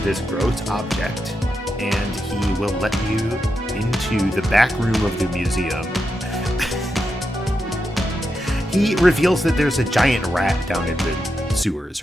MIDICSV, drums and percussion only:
0, 0, Header, 1, 2, 480
1, 0, Start_track
1, 0, Tempo, 504202
1, 1351, Time_signature, 4, 2, 24, 8
1, 11071, End_track
2, 0, Start_track
2, 0, Title_t, "Drums"
2, 30, Note_on_c, 9, 42, 41
2, 30, Note_on_c, 9, 69, 20
2, 126, Note_off_c, 9, 42, 0
2, 126, Note_off_c, 9, 69, 0
2, 150, Note_on_c, 9, 42, 95
2, 150, Note_on_c, 9, 69, 68
2, 245, Note_off_c, 9, 42, 0
2, 245, Note_off_c, 9, 69, 0
2, 270, Note_on_c, 9, 42, 40
2, 270, Note_on_c, 9, 69, 27
2, 365, Note_off_c, 9, 42, 0
2, 365, Note_off_c, 9, 69, 0
2, 390, Note_on_c, 9, 39, 59
2, 390, Note_on_c, 9, 42, 69
2, 390, Note_on_c, 9, 69, 39
2, 391, Note_on_c, 9, 36, 122
2, 485, Note_off_c, 9, 39, 0
2, 485, Note_off_c, 9, 42, 0
2, 485, Note_off_c, 9, 69, 0
2, 487, Note_off_c, 9, 36, 0
2, 510, Note_on_c, 9, 42, 39
2, 510, Note_on_c, 9, 69, 19
2, 606, Note_off_c, 9, 42, 0
2, 606, Note_off_c, 9, 69, 0
2, 630, Note_on_c, 9, 42, 99
2, 630, Note_on_c, 9, 69, 68
2, 726, Note_off_c, 9, 42, 0
2, 726, Note_off_c, 9, 69, 0
2, 750, Note_on_c, 9, 42, 36
2, 750, Note_on_c, 9, 69, 26
2, 846, Note_off_c, 9, 42, 0
2, 846, Note_off_c, 9, 69, 0
2, 871, Note_on_c, 9, 38, 126
2, 871, Note_on_c, 9, 39, 99
2, 871, Note_on_c, 9, 42, 70
2, 871, Note_on_c, 9, 69, 38
2, 872, Note_on_c, 9, 36, 123
2, 966, Note_off_c, 9, 38, 0
2, 966, Note_off_c, 9, 39, 0
2, 966, Note_off_c, 9, 42, 0
2, 966, Note_off_c, 9, 69, 0
2, 967, Note_off_c, 9, 36, 0
2, 991, Note_on_c, 9, 42, 41
2, 991, Note_on_c, 9, 69, 20
2, 1086, Note_off_c, 9, 42, 0
2, 1086, Note_off_c, 9, 69, 0
2, 1111, Note_on_c, 9, 42, 103
2, 1111, Note_on_c, 9, 69, 72
2, 1206, Note_off_c, 9, 42, 0
2, 1206, Note_off_c, 9, 69, 0
2, 1231, Note_on_c, 9, 42, 41
2, 1231, Note_on_c, 9, 69, 29
2, 1326, Note_off_c, 9, 42, 0
2, 1326, Note_off_c, 9, 69, 0
2, 1351, Note_on_c, 9, 42, 67
2, 1351, Note_on_c, 9, 69, 37
2, 1352, Note_on_c, 9, 36, 127
2, 1446, Note_off_c, 9, 42, 0
2, 1446, Note_off_c, 9, 69, 0
2, 1447, Note_off_c, 9, 36, 0
2, 1471, Note_on_c, 9, 42, 38
2, 1471, Note_on_c, 9, 69, 18
2, 1567, Note_off_c, 9, 42, 0
2, 1567, Note_off_c, 9, 69, 0
2, 1591, Note_on_c, 9, 42, 92
2, 1591, Note_on_c, 9, 69, 67
2, 1686, Note_off_c, 9, 42, 0
2, 1686, Note_off_c, 9, 69, 0
2, 1711, Note_on_c, 9, 42, 38
2, 1711, Note_on_c, 9, 69, 29
2, 1806, Note_off_c, 9, 42, 0
2, 1806, Note_off_c, 9, 69, 0
2, 1831, Note_on_c, 9, 38, 127
2, 1831, Note_on_c, 9, 39, 94
2, 1831, Note_on_c, 9, 42, 66
2, 1831, Note_on_c, 9, 69, 38
2, 1832, Note_on_c, 9, 36, 127
2, 1926, Note_off_c, 9, 38, 0
2, 1926, Note_off_c, 9, 39, 0
2, 1926, Note_off_c, 9, 42, 0
2, 1926, Note_off_c, 9, 69, 0
2, 1927, Note_off_c, 9, 36, 0
2, 1951, Note_on_c, 9, 42, 40
2, 1951, Note_on_c, 9, 69, 19
2, 2046, Note_off_c, 9, 42, 0
2, 2046, Note_off_c, 9, 69, 0
2, 2071, Note_on_c, 9, 42, 87
2, 2071, Note_on_c, 9, 69, 63
2, 2166, Note_off_c, 9, 42, 0
2, 2166, Note_off_c, 9, 69, 0
2, 2191, Note_on_c, 9, 42, 39
2, 2191, Note_on_c, 9, 69, 30
2, 2286, Note_off_c, 9, 42, 0
2, 2286, Note_off_c, 9, 69, 0
2, 2311, Note_on_c, 9, 39, 58
2, 2311, Note_on_c, 9, 42, 67
2, 2311, Note_on_c, 9, 69, 41
2, 2312, Note_on_c, 9, 36, 122
2, 2406, Note_off_c, 9, 39, 0
2, 2406, Note_off_c, 9, 42, 0
2, 2406, Note_off_c, 9, 69, 0
2, 2407, Note_off_c, 9, 36, 0
2, 2431, Note_on_c, 9, 42, 39
2, 2431, Note_on_c, 9, 69, 19
2, 2526, Note_off_c, 9, 42, 0
2, 2526, Note_off_c, 9, 69, 0
2, 2551, Note_on_c, 9, 42, 94
2, 2551, Note_on_c, 9, 69, 69
2, 2646, Note_off_c, 9, 42, 0
2, 2646, Note_off_c, 9, 69, 0
2, 2671, Note_on_c, 9, 42, 36
2, 2671, Note_on_c, 9, 69, 28
2, 2766, Note_off_c, 9, 42, 0
2, 2766, Note_off_c, 9, 69, 0
2, 2791, Note_on_c, 9, 36, 127
2, 2791, Note_on_c, 9, 38, 127
2, 2791, Note_on_c, 9, 39, 98
2, 2791, Note_on_c, 9, 42, 67
2, 2791, Note_on_c, 9, 69, 39
2, 2886, Note_off_c, 9, 36, 0
2, 2886, Note_off_c, 9, 38, 0
2, 2886, Note_off_c, 9, 39, 0
2, 2886, Note_off_c, 9, 42, 0
2, 2886, Note_off_c, 9, 69, 0
2, 2911, Note_on_c, 9, 42, 39
2, 2911, Note_on_c, 9, 69, 19
2, 3006, Note_off_c, 9, 42, 0
2, 3006, Note_off_c, 9, 69, 0
2, 3031, Note_on_c, 9, 42, 94
2, 3031, Note_on_c, 9, 69, 69
2, 3126, Note_off_c, 9, 42, 0
2, 3126, Note_off_c, 9, 69, 0
2, 3151, Note_on_c, 9, 42, 39
2, 3151, Note_on_c, 9, 69, 30
2, 3246, Note_off_c, 9, 42, 0
2, 3246, Note_off_c, 9, 69, 0
2, 3270, Note_on_c, 9, 42, 66
2, 3270, Note_on_c, 9, 69, 41
2, 3271, Note_on_c, 9, 36, 127
2, 3366, Note_off_c, 9, 42, 0
2, 3366, Note_off_c, 9, 69, 0
2, 3367, Note_off_c, 9, 36, 0
2, 3390, Note_on_c, 9, 42, 39
2, 3390, Note_on_c, 9, 69, 19
2, 3486, Note_off_c, 9, 42, 0
2, 3486, Note_off_c, 9, 69, 0
2, 3511, Note_on_c, 9, 42, 92
2, 3511, Note_on_c, 9, 69, 68
2, 3606, Note_off_c, 9, 42, 0
2, 3606, Note_off_c, 9, 69, 0
2, 3631, Note_on_c, 9, 42, 39
2, 3631, Note_on_c, 9, 69, 28
2, 3726, Note_off_c, 9, 42, 0
2, 3726, Note_off_c, 9, 69, 0
2, 3750, Note_on_c, 9, 38, 125
2, 3750, Note_on_c, 9, 39, 92
2, 3750, Note_on_c, 9, 42, 65
2, 3750, Note_on_c, 9, 69, 41
2, 3751, Note_on_c, 9, 36, 123
2, 3845, Note_off_c, 9, 38, 0
2, 3845, Note_off_c, 9, 39, 0
2, 3845, Note_off_c, 9, 42, 0
2, 3845, Note_off_c, 9, 69, 0
2, 3846, Note_off_c, 9, 36, 0
2, 3870, Note_on_c, 9, 42, 38
2, 3870, Note_on_c, 9, 69, 20
2, 3965, Note_off_c, 9, 42, 0
2, 3965, Note_off_c, 9, 69, 0
2, 3990, Note_on_c, 9, 42, 89
2, 3990, Note_on_c, 9, 69, 67
2, 4086, Note_off_c, 9, 42, 0
2, 4086, Note_off_c, 9, 69, 0
2, 4110, Note_on_c, 9, 42, 37
2, 4110, Note_on_c, 9, 69, 29
2, 4206, Note_off_c, 9, 42, 0
2, 4206, Note_off_c, 9, 69, 0
2, 4230, Note_on_c, 9, 39, 53
2, 4230, Note_on_c, 9, 42, 66
2, 4230, Note_on_c, 9, 69, 38
2, 4231, Note_on_c, 9, 36, 122
2, 4325, Note_off_c, 9, 39, 0
2, 4325, Note_off_c, 9, 42, 0
2, 4325, Note_off_c, 9, 69, 0
2, 4326, Note_off_c, 9, 36, 0
2, 4350, Note_on_c, 9, 42, 38
2, 4350, Note_on_c, 9, 69, 19
2, 4445, Note_off_c, 9, 42, 0
2, 4445, Note_off_c, 9, 69, 0
2, 4470, Note_on_c, 9, 42, 91
2, 4470, Note_on_c, 9, 69, 72
2, 4565, Note_off_c, 9, 42, 0
2, 4565, Note_off_c, 9, 69, 0
2, 4590, Note_on_c, 9, 42, 35
2, 4590, Note_on_c, 9, 69, 28
2, 4685, Note_off_c, 9, 42, 0
2, 4685, Note_off_c, 9, 69, 0
2, 4710, Note_on_c, 9, 38, 127
2, 4710, Note_on_c, 9, 39, 96
2, 4710, Note_on_c, 9, 42, 65
2, 4710, Note_on_c, 9, 69, 41
2, 4711, Note_on_c, 9, 36, 125
2, 4806, Note_off_c, 9, 36, 0
2, 4806, Note_off_c, 9, 38, 0
2, 4806, Note_off_c, 9, 39, 0
2, 4806, Note_off_c, 9, 42, 0
2, 4806, Note_off_c, 9, 69, 0
2, 4830, Note_on_c, 9, 42, 39
2, 4830, Note_on_c, 9, 69, 19
2, 4925, Note_off_c, 9, 42, 0
2, 4925, Note_off_c, 9, 69, 0
2, 4950, Note_on_c, 9, 42, 95
2, 4950, Note_on_c, 9, 69, 70
2, 5045, Note_off_c, 9, 42, 0
2, 5045, Note_off_c, 9, 69, 0
2, 5071, Note_on_c, 9, 42, 39
2, 5071, Note_on_c, 9, 69, 29
2, 5166, Note_off_c, 9, 42, 0
2, 5166, Note_off_c, 9, 69, 0
2, 5190, Note_on_c, 9, 42, 65
2, 5190, Note_on_c, 9, 69, 41
2, 5191, Note_on_c, 9, 36, 125
2, 5286, Note_off_c, 9, 36, 0
2, 5286, Note_off_c, 9, 42, 0
2, 5286, Note_off_c, 9, 69, 0
2, 5310, Note_on_c, 9, 42, 38
2, 5310, Note_on_c, 9, 69, 20
2, 5405, Note_off_c, 9, 42, 0
2, 5405, Note_off_c, 9, 69, 0
2, 5430, Note_on_c, 9, 42, 93
2, 5430, Note_on_c, 9, 69, 72
2, 5526, Note_off_c, 9, 42, 0
2, 5526, Note_off_c, 9, 69, 0
2, 5550, Note_on_c, 9, 42, 39
2, 5550, Note_on_c, 9, 69, 30
2, 5646, Note_off_c, 9, 42, 0
2, 5646, Note_off_c, 9, 69, 0
2, 5670, Note_on_c, 9, 38, 118
2, 5670, Note_on_c, 9, 39, 87
2, 5670, Note_on_c, 9, 42, 64
2, 5670, Note_on_c, 9, 69, 40
2, 5671, Note_on_c, 9, 36, 124
2, 5765, Note_off_c, 9, 38, 0
2, 5765, Note_off_c, 9, 39, 0
2, 5765, Note_off_c, 9, 42, 0
2, 5765, Note_off_c, 9, 69, 0
2, 5766, Note_off_c, 9, 36, 0
2, 5790, Note_on_c, 9, 42, 39
2, 5790, Note_on_c, 9, 69, 21
2, 5885, Note_off_c, 9, 42, 0
2, 5885, Note_off_c, 9, 69, 0
2, 5910, Note_on_c, 9, 42, 86
2, 5910, Note_on_c, 9, 69, 65
2, 6006, Note_off_c, 9, 42, 0
2, 6006, Note_off_c, 9, 69, 0
2, 6030, Note_on_c, 9, 42, 37
2, 6030, Note_on_c, 9, 69, 30
2, 6125, Note_off_c, 9, 42, 0
2, 6125, Note_off_c, 9, 69, 0
2, 6150, Note_on_c, 9, 39, 53
2, 6150, Note_on_c, 9, 42, 69
2, 6150, Note_on_c, 9, 69, 42
2, 6151, Note_on_c, 9, 36, 118
2, 6245, Note_off_c, 9, 39, 0
2, 6245, Note_off_c, 9, 42, 0
2, 6245, Note_off_c, 9, 69, 0
2, 6246, Note_off_c, 9, 36, 0
2, 6270, Note_on_c, 9, 42, 38
2, 6270, Note_on_c, 9, 69, 20
2, 6365, Note_off_c, 9, 42, 0
2, 6365, Note_off_c, 9, 69, 0
2, 6390, Note_on_c, 9, 42, 89
2, 6390, Note_on_c, 9, 69, 69
2, 6485, Note_off_c, 9, 42, 0
2, 6485, Note_off_c, 9, 69, 0
2, 6510, Note_on_c, 9, 42, 35
2, 6510, Note_on_c, 9, 69, 27
2, 6605, Note_off_c, 9, 42, 0
2, 6605, Note_off_c, 9, 69, 0
2, 6630, Note_on_c, 9, 38, 120
2, 6630, Note_on_c, 9, 39, 92
2, 6630, Note_on_c, 9, 42, 66
2, 6630, Note_on_c, 9, 69, 42
2, 6631, Note_on_c, 9, 36, 118
2, 6726, Note_off_c, 9, 36, 0
2, 6726, Note_off_c, 9, 38, 0
2, 6726, Note_off_c, 9, 39, 0
2, 6726, Note_off_c, 9, 42, 0
2, 6726, Note_off_c, 9, 69, 0
2, 6751, Note_on_c, 9, 42, 40
2, 6751, Note_on_c, 9, 69, 21
2, 6846, Note_off_c, 9, 42, 0
2, 6846, Note_off_c, 9, 69, 0
2, 6871, Note_on_c, 9, 42, 93
2, 6871, Note_on_c, 9, 69, 73
2, 6966, Note_off_c, 9, 42, 0
2, 6966, Note_off_c, 9, 69, 0
2, 6991, Note_on_c, 9, 42, 39
2, 6991, Note_on_c, 9, 69, 31
2, 7086, Note_off_c, 9, 42, 0
2, 7086, Note_off_c, 9, 69, 0
2, 7111, Note_on_c, 9, 36, 117
2, 7111, Note_on_c, 9, 42, 67
2, 7111, Note_on_c, 9, 69, 43
2, 7206, Note_off_c, 9, 36, 0
2, 7206, Note_off_c, 9, 42, 0
2, 7206, Note_off_c, 9, 69, 0
2, 7231, Note_on_c, 9, 42, 41
2, 7231, Note_on_c, 9, 69, 20
2, 7326, Note_off_c, 9, 42, 0
2, 7326, Note_off_c, 9, 69, 0
2, 7350, Note_on_c, 9, 42, 92
2, 7350, Note_on_c, 9, 69, 74
2, 7445, Note_off_c, 9, 42, 0
2, 7445, Note_off_c, 9, 69, 0
2, 7471, Note_on_c, 9, 42, 40
2, 7471, Note_on_c, 9, 69, 31
2, 7566, Note_off_c, 9, 42, 0
2, 7566, Note_off_c, 9, 69, 0
2, 7590, Note_on_c, 9, 36, 116
2, 7591, Note_on_c, 9, 38, 119
2, 7591, Note_on_c, 9, 39, 89
2, 7591, Note_on_c, 9, 42, 64
2, 7591, Note_on_c, 9, 69, 42
2, 7686, Note_off_c, 9, 36, 0
2, 7686, Note_off_c, 9, 38, 0
2, 7686, Note_off_c, 9, 39, 0
2, 7686, Note_off_c, 9, 42, 0
2, 7686, Note_off_c, 9, 69, 0
2, 7710, Note_on_c, 9, 42, 40
2, 7710, Note_on_c, 9, 69, 21
2, 7806, Note_off_c, 9, 42, 0
2, 7806, Note_off_c, 9, 69, 0
2, 7830, Note_on_c, 9, 42, 92
2, 7830, Note_on_c, 9, 69, 72
2, 7926, Note_off_c, 9, 42, 0
2, 7926, Note_off_c, 9, 69, 0
2, 7950, Note_on_c, 9, 42, 41
2, 7950, Note_on_c, 9, 69, 31
2, 8046, Note_off_c, 9, 42, 0
2, 8046, Note_off_c, 9, 69, 0
2, 8070, Note_on_c, 9, 36, 114
2, 8070, Note_on_c, 9, 39, 51
2, 8070, Note_on_c, 9, 42, 70
2, 8070, Note_on_c, 9, 69, 44
2, 8166, Note_off_c, 9, 36, 0
2, 8166, Note_off_c, 9, 39, 0
2, 8166, Note_off_c, 9, 42, 0
2, 8166, Note_off_c, 9, 69, 0
2, 8190, Note_on_c, 9, 42, 40
2, 8190, Note_on_c, 9, 69, 21
2, 8285, Note_off_c, 9, 42, 0
2, 8285, Note_off_c, 9, 69, 0
2, 8310, Note_on_c, 9, 42, 95
2, 8310, Note_on_c, 9, 69, 76
2, 8405, Note_off_c, 9, 42, 0
2, 8405, Note_off_c, 9, 69, 0
2, 8430, Note_on_c, 9, 42, 37
2, 8430, Note_on_c, 9, 69, 29
2, 8525, Note_off_c, 9, 42, 0
2, 8525, Note_off_c, 9, 69, 0
2, 8550, Note_on_c, 9, 36, 118
2, 8550, Note_on_c, 9, 38, 115
2, 8550, Note_on_c, 9, 39, 89
2, 8550, Note_on_c, 9, 42, 69
2, 8550, Note_on_c, 9, 69, 43
2, 8645, Note_off_c, 9, 38, 0
2, 8645, Note_off_c, 9, 39, 0
2, 8645, Note_off_c, 9, 42, 0
2, 8645, Note_off_c, 9, 69, 0
2, 8646, Note_off_c, 9, 36, 0
2, 8669, Note_on_c, 9, 42, 40
2, 8669, Note_on_c, 9, 69, 21
2, 8764, Note_off_c, 9, 42, 0
2, 8764, Note_off_c, 9, 69, 0
2, 8789, Note_on_c, 9, 42, 99
2, 8789, Note_on_c, 9, 69, 76
2, 8885, Note_off_c, 9, 42, 0
2, 8885, Note_off_c, 9, 69, 0
2, 8910, Note_on_c, 9, 42, 40
2, 8910, Note_on_c, 9, 69, 33
2, 9005, Note_off_c, 9, 42, 0
2, 9005, Note_off_c, 9, 69, 0
2, 9030, Note_on_c, 9, 36, 119
2, 9030, Note_on_c, 9, 42, 70
2, 9030, Note_on_c, 9, 69, 43
2, 9125, Note_off_c, 9, 42, 0
2, 9125, Note_off_c, 9, 69, 0
2, 9126, Note_off_c, 9, 36, 0
2, 9150, Note_on_c, 9, 42, 40
2, 9150, Note_on_c, 9, 69, 20
2, 9245, Note_off_c, 9, 42, 0
2, 9245, Note_off_c, 9, 69, 0
2, 9269, Note_on_c, 9, 42, 97
2, 9269, Note_on_c, 9, 69, 71
2, 9365, Note_off_c, 9, 42, 0
2, 9365, Note_off_c, 9, 69, 0
2, 9390, Note_on_c, 9, 42, 41
2, 9390, Note_on_c, 9, 69, 33
2, 9485, Note_off_c, 9, 42, 0
2, 9485, Note_off_c, 9, 69, 0
2, 9509, Note_on_c, 9, 38, 115
2, 9509, Note_on_c, 9, 39, 92
2, 9509, Note_on_c, 9, 42, 69
2, 9509, Note_on_c, 9, 69, 42
2, 9510, Note_on_c, 9, 36, 111
2, 9605, Note_off_c, 9, 38, 0
2, 9605, Note_off_c, 9, 39, 0
2, 9605, Note_off_c, 9, 42, 0
2, 9605, Note_off_c, 9, 69, 0
2, 9606, Note_off_c, 9, 36, 0
2, 9630, Note_on_c, 9, 42, 42
2, 9630, Note_on_c, 9, 69, 22
2, 9725, Note_off_c, 9, 42, 0
2, 9725, Note_off_c, 9, 69, 0
2, 9750, Note_on_c, 9, 42, 91
2, 9750, Note_on_c, 9, 69, 70
2, 9845, Note_off_c, 9, 42, 0
2, 9845, Note_off_c, 9, 69, 0
2, 9870, Note_on_c, 9, 42, 43
2, 9870, Note_on_c, 9, 69, 32
2, 9965, Note_off_c, 9, 42, 0
2, 9965, Note_off_c, 9, 69, 0
2, 9990, Note_on_c, 9, 39, 55
2, 9990, Note_on_c, 9, 42, 74
2, 9990, Note_on_c, 9, 69, 45
2, 9991, Note_on_c, 9, 36, 114
2, 10085, Note_off_c, 9, 39, 0
2, 10085, Note_off_c, 9, 42, 0
2, 10085, Note_off_c, 9, 69, 0
2, 10086, Note_off_c, 9, 36, 0
2, 10111, Note_on_c, 9, 42, 42
2, 10111, Note_on_c, 9, 69, 21
2, 10206, Note_off_c, 9, 42, 0
2, 10206, Note_off_c, 9, 69, 0
2, 10230, Note_on_c, 9, 42, 98
2, 10230, Note_on_c, 9, 69, 76
2, 10326, Note_off_c, 9, 42, 0
2, 10326, Note_off_c, 9, 69, 0
2, 10351, Note_on_c, 9, 42, 38
2, 10351, Note_on_c, 9, 69, 30
2, 10446, Note_off_c, 9, 42, 0
2, 10446, Note_off_c, 9, 69, 0
2, 10471, Note_on_c, 9, 36, 123
2, 10471, Note_on_c, 9, 38, 113
2, 10471, Note_on_c, 9, 39, 94
2, 10471, Note_on_c, 9, 42, 71
2, 10471, Note_on_c, 9, 69, 44
2, 10566, Note_off_c, 9, 36, 0
2, 10566, Note_off_c, 9, 38, 0
2, 10566, Note_off_c, 9, 39, 0
2, 10566, Note_off_c, 9, 42, 0
2, 10566, Note_off_c, 9, 69, 0
2, 10591, Note_on_c, 9, 42, 42
2, 10591, Note_on_c, 9, 69, 21
2, 10686, Note_off_c, 9, 42, 0
2, 10686, Note_off_c, 9, 69, 0
2, 10711, Note_on_c, 9, 42, 101
2, 10711, Note_on_c, 9, 69, 75
2, 10806, Note_off_c, 9, 42, 0
2, 10806, Note_off_c, 9, 69, 0
2, 10831, Note_on_c, 9, 42, 42
2, 10831, Note_on_c, 9, 69, 32
2, 10926, Note_off_c, 9, 42, 0
2, 10926, Note_off_c, 9, 69, 0
2, 10951, Note_on_c, 9, 36, 118
2, 10951, Note_on_c, 9, 42, 74
2, 10951, Note_on_c, 9, 69, 42
2, 11046, Note_off_c, 9, 36, 0
2, 11046, Note_off_c, 9, 42, 0
2, 11046, Note_off_c, 9, 69, 0
2, 11071, End_track
0, 0, End_of_file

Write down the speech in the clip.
this gross object and he will let you into the back room of the museum. he reveals that there's a giant rat down in the sewers,